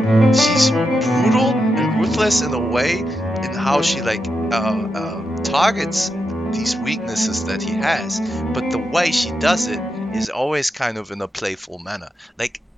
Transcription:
\new Staff \with { instrumentName = "Cello" } { \clef bass \time 6/8 \key e \minor \tempo 4. = 59 a,16 c'16 d'16 c'16 e16 c'16 b,16 a16 b16 a16 dis16 a16 | e,4. fis,16 fis16 g16 e16 fis16 g16 | e,16 g16 a16 g16 e16 g16 e,16 fis16 g16 e16 fis16 g16 | e,16 a16 b16 a16 fis16 a16 e,16 g16 a16 fis16 g16 a16 |
dis,16 b16 c'16 b16 fis16 b16 dis,16 a16 b16 fis16 g16 a16 | }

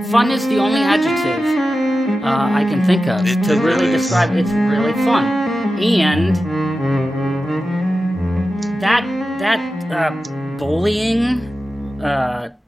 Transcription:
\new Staff \with { instrumentName = "Cello" } { \clef bass \time 3/4 \key aes \mixolydian \tempo 4 = 88 aes16 bes16 c'8 des'16 ees'16 f'8 ees'16 des'16 c'8 | aes16 bes16 aes8 ges16 f16 ges8 aes16 bes16 c'8 | \key des \major bes,16 ges16 aes8 bes16 c'16 des'8 bes16 aes16 ges8 | ges,16 f16 ees8 des16 c16 des8 ees16 f16 ges8 |
f,16 ges16 aes8 bes16 c'16 des'8 c'16 f16 ees8 | des8 f,8 des,4. r8 | }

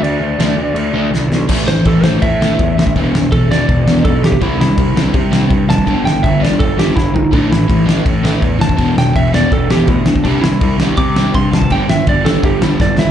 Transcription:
<<
  \new Staff \with { instrumentName = "Lead electric guitar" } { \time 4/4 \key a \minor \tempo 4 = 165 d''2. r4 | r8 c''8 a'8 c''8 e''2 | r4 a'8 d''4. a'8 g'8 | e'8 e'4 r2 a''8~ |
a''8 g''8 e''8 d''8 a'8 g'8 e'8 dis'8 | d'8 e'4 r2 a''8~ | a''8 g''8 e''8 d''8 a'8 g'8 e'8 d'8 | d'8 e'4 r8 d'''4 c'''8 a''8 |
g''8 e''8 d''8 a'8 g'8 e'8 <d' d''>8 <e' e''>8 | }
  \new Staff \with { instrumentName = "Overdriven electric guitar" } { \clef bass \time 4/4 \key a \minor r4 <d a d'>8 r4 <d a d'>8 r4 | <a, e a>8 <a, e>8 <a, e>8 <a, e a>8 <a, e>8 <a, e a>8 <a, e>8 <a, e>8 | <e, b, e>8 <e, b,>8 <e, b,>8 <e, b, e>8 <e, b,>8 <e, b, e>8 <e, b,>8 <e, b,>8 | <c g c'>8 <c g>8 <c g>8 <c g c'>8 <c g>8 <c g c'>8 <c g>8 <c g>8 |
<g, d g>8 <g, d>8 <g, d>8 <g, d g>8 <g, d>8 <g, d g>8 <g, d>8 <g, d>8 | <a, e a>8 <a, e>8 <a, e>8 <a, e a>8 <a, e>8 <a, e a>8 <a, e>8 <a, e>8 | <e, b, e>8 <e, b,>8 <e, b,>8 <e, b, e>8 <e, b,>8 <e, b, e>8 <e, b,>8 <e, b,>8 | <c g c'>8 <c g>8 <c g>8 <c g c'>8 <c g>8 <c g c'>8 <c g>8 <c g>8 |
<g, d g>8 <g, d>8 <g, d>8 <g, d g>8 <g, d>8 <g, d g>8 <g, d>8 <g, d>8 | }
  \new Staff \with { instrumentName = "Picked electric bass" } { \clef bass \time 4/4 \key a \minor d,8 d,8 d,8 d,8 d,8 d,8 c,8 b,,8 | a,,8 a,,8 a,,8 a,,8 a,4 e,8 a,,8 | e,,8 e,,8 e,,4 e,,8 e,,8 b,,4 | c,8 c,8 c,8 c,8 c4 g,8 f,,8 |
g,,8 g,,8 g,,4 g,,8 g,,8 g,,4 | a,,8 a,,8 a,,8 a,,8 a,4 e,8 f,,8 | e,,8 e,,8 e,,4 e,,8 e,,8 d,4 | c,8 c,8 c,8 c,8 c4 g,8 f,,8 |
g,,8 g,,8 g,,4 g,,8 g,,8 g,,4 | }
  \new DrumStaff \with { instrumentName = "Drums" } \drummode { \time 4/4 cymc4 <cymc sn>4 cymc4 sn8 sn8 | <cymc bd>8 sn8 <cymc bd>8 sn8 <cymc bd>8 sn8 <cymc bd>8 sn16 bd16 | <cymc bd>8 sn8 <cymc bd>8 sn8 <cymc bd>8 sn8 <cymc bd>8 sn16 bd16 | <cymc bd>8 sn8 <cymc bd>8 sn8 <cymc bd>8 sn8 <cymc bd>8 sn16 bd16 |
<cymc bd>8 sn8 <cymc bd>8 sn8 <cymc bd>8 sn8 <bd sn>8 tomfh8 | <cymc bd>8 sn8 <cymc bd>8 sn8 <cymc bd>8 sn8 <cymc bd>8 sn16 bd16 | <cymc bd>8 sn8 <cymc bd>8 sn8 <cymc bd>8 sn8 <cymc bd>8 sn16 bd16 | <cymc bd>8 sn8 <cymc bd>8 sn8 <cymc bd>8 sn8 <cymc bd>8 sn16 bd16 |
<cymc bd>8 sn8 <cymc bd>8 sn8 <cymc bd>8 sn8 <bd sn>8 sn8 | }
>>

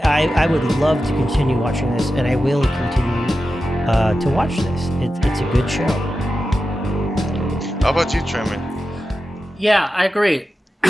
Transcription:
<<
  \new Staff \with { instrumentName = "Overdriven electric guitar" } { \time 4/4 \key g \minor \tempo 4 = 93 <g, d g bes d' bes'>1 | <f c' f' a'>1 | <g, d g bes d' g'>1 | <f, c f a c' f'>1 | }
  \new Staff \with { instrumentName = "Picked electric bass" } { \clef bass \time 4/4 \key g \minor g,,8 g,,8 g,,8 g,,8 g,,8 g,,8 g,,4 | f,,8 f,,8 f,,8 f,,8 f,,8 f,,8 f,,4 | g,,8 g,,8 g,,8 g,,8 g,,8 g,,8 e,,4 | f,,8 f,,8 f,,8 f,,8 f,,8 f,,8 f,,4 | }
  \new DrumStaff \with { instrumentName = "Drums" } \drummode { \time 4/4 <hh bd>8 <hh bd>8 <hh sn tamb>8 hh8 <hh bd>8 hh8 <hh sn tamb>8 hh8 | <hh bd>8 <hh bd>8 <hh sn tamb>8 hh8 <hh bd>8 hh8 <hh sn tamb>8 hh8 | <hh bd>8 <hh bd>8 <hh sn tamb>8 hh8 <hh bd>8 hh8 <hh sn tamb>8 hh8 | <hh bd>8 <hh bd>8 <hh sn tamb>8 hh8 <hh bd>8 hh8 bd8 toml16 tomfh16 | }
>>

